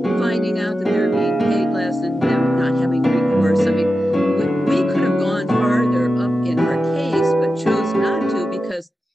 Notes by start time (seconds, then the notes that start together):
0.04 F#3 A#3 D#4 G#4
0.85 A#3 D#4 G#4
1.12 C#3
1.40 A#3 D#4 G#4
2.21 C3 E3 A#3 D4
3.04 E3 A#3 D4
3.31 G2
3.58 E3 A#3 D4
4.13 F#3 C#4 E4
4.39 D3
4.66 F#3 C#4 E4
4.94 F#3 C#4 E4
5.48 B2 A3 D4 E4
6.57 E3 D4 G4 B4
7.13 D4 G4 B4
7.66 A3 C#4 G4 B4
7.94 C#4 G4 B4
8.21 C#4 G4 B4